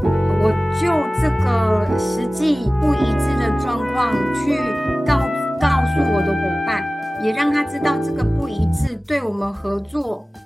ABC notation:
X:1
M:4/4
L:1/16
Q:"Swing 16ths" 1/4=81
K:F#mix
V:1 name="Muted trumpet"
=A12- A z G2- | G4 B4 d3 e3 =g2- | =g12 z4 |]
V:2 name="Upright piano"
[F,E=A^ABg]6 z4 [F,E=ABg]4 z2 | [C,B,DEFd]4 z2 [C,B,DEFB]3 z [C,B,EFe]4 z2 | [E,=D=G=A^e=g]6 z4 [=E,DGAg]4 z2 |]
V:3 name="Fingered electric bass" clef=bass
F,,,4- F,,, z B,,, F,,4 z3 ^B,,,2 | C,,4 z6 z B,,, z2 D,,2 | E,,4 z8 =A,,, z E,, =D,, |]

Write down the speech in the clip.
我就这个实际不一致的状况去告告诉我的伙伴，也让他知道这个不一致对我们合作